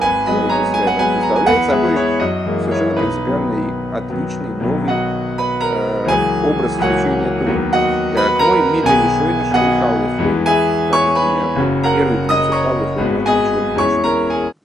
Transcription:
<<
  \new Staff \with { instrumentName = "Grand piano" } { \time 6/8 \key b \major \tempo 4. = 84 <b' gis''>8 <dis'' b''>8 <cis'' ais''>8 gis''16 fis''16 <b' gis''>8 ais''16 gis''16 | <b' fis''>8 <gis' e''>8 <e' cis''>8 <fis' dis''>4 <e' cis''>8 | <dis' b'>2~ <dis' b'>8 r8 | r8 <fis' dis'' fis''>4 <b' b''>8 <ais' ais''>4 |
<gis' gis''>4. <fis' cis'' fis''>4. | r8 <fis' dis'' fis''>4 <b' b''>8 <ais' ais''>4 | <gis' gis''>4. <fis' dis'' fis''>4. | r8 <gis' e'' gis''>4 <cis'' cis'''>8 <b' gis'' b''>4 |
r8 <ais' fis'' ais''>4 <dis'' dis'''>8 <cis'' ais'' cis'''>4 | r8 <gis' dis'' gis''>4 <cis'' cis'''>8 <ais' ais''>8 <gis' gis''>8 | }
  \new Staff \with { instrumentName = "Grand piano" } { \clef bass \time 6/8 \key b \major gis,,8 <fis gis b>4. <fis gis b>4 | e,8 <e gis b>4 fis,8 <e gis ais>4 | b,,8 <dis fis b>4. <dis fis b>4 | <b,, dis fis b>2. |
<cis, e fis ais>4. <cis, e fis ais>4. | <dis, dis fis b>2. | <b,, dis b>4. <b,, dis b>4. | <e, e gis b>2. |
<fis,, cis cis' fis'>2. | <gis,, gis b fis'>4. <e, gis cis' e'>4. | }
>>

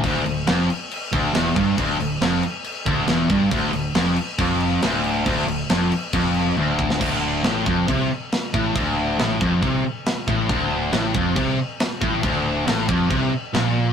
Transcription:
<<
  \new Staff \with { instrumentName = "Distorted electric guitar" } { \clef bass \time 4/4 \key d \minor \tempo 4 = 138 d,8 d,8 f,8 r4 d,8 e,8 g,8 | d,8 d,8 f,8 r4 d,8 e,8 g,8 | d,8 d,8 f,8 r8 f,4 d,4 | d,8 d,8 f,8 r8 f,4 d,4 |
d,4 a,8 f,8 c8 r4 a,8 | d,4 a,8 f,8 c8 r4 a,8 | d,4 a,8 f,8 c8 r4 a,8 | d,4 a,8 f,8 c8 r8 bes,4 | }
  \new Staff \with { instrumentName = "Distorted electric guitar" } { \clef bass \time 4/4 \key d \minor d,8 d,8 f,8 r4 d,8 e,8 g,8 | d,8 d,8 f,8 r4 d,8 e,8 g,8 | d,8 d,8 f,8 r8 f,4 d,4 | d,8 d,8 f,8 r8 f,4 d,4 |
d,4 a,8 f,8 c8 r4 a,8 | d,4 a,8 f,8 c8 r4 a,8 | d,4 a,8 f,8 c8 r4 a,8 | d,4 a,8 f,8 c8 r8 bes,4 | }
  \new Staff \with { instrumentName = "Distorted electric guitar" } { \clef bass \time 4/4 \key d \minor d,8 d,8 f,8 r4 d,8 e,8 g,8 | d,8 d,8 f,8 r4 d,8 e,8 g,8 | d,8 d,8 f,8 r8 f,4 d,4 | d,8 d,8 f,8 r8 f,4 d,4 |
d,4 a,8 f,8 c8 r4 a,8 | d,4 a,8 f,8 c8 r4 a,8 | d,4 a,8 f,8 c8 r4 a,8 | d,4 a,8 f,8 c8 r8 bes,4 | }
  \new Staff \with { instrumentName = "Fingered electric bass" } { \clef bass \time 4/4 \key d \minor d,,8 d,,8 f,,8 r4 d,,8 e,,8 g,,8 | d,,8 d,,8 f,,8 r4 d,,8 e,,8 g,,8 | d,,8 d,,8 f,,8 r8 f,,4 d,,4 | d,,8 d,,8 f,,8 r8 f,,4 d,,4 |
d,,4 a,,8 f,,8 c,8 r4 a,,8 | d,,4 a,,8 f,,8 c,8 r4 a,,8 | d,,4 a,,8 f,,8 c,8 r4 a,,8 | d,,4 a,,8 f,,8 c,8 r8 bes,,4 | }
  \new DrumStaff \with { instrumentName = "Drums" } \drummode { \time 4/4 <cymc bd>8 cymc8 <cymc sn>8 cymc8 cymc8 <cymc bd>8 <cymc sn>8 <cymc bd>8 | <cymc bd>8 cymc8 <cymc sn>8 cymc8 cymc8 <cymc bd>8 <cymc sn>8 <cymc bd>8 | <cymc bd>8 cymc8 <cymc sn>8 cymc8 <cymc bd>8 cymc8 <cymc sn>8 cymc8 | <cymc bd>8 cymc8 <cymc sn>8 cymc8 <cymc bd>8 cymc8 tommh8 bd16 sn16 |
<cymc bd>4 <cymc sn>8 bd8 <cymc bd>4 <cymc sn>8 bd8 | <cymc bd>4 <cymc sn>8 bd8 <cymc bd>4 <cymc sn>8 bd8 | <cymc bd>4 <cymc sn>8 bd8 <cymc bd>4 <cymc sn>8 bd8 | <cymc bd>4 <cymc sn>8 bd8 <cymc bd>4 <cymc sn>4 | }
>>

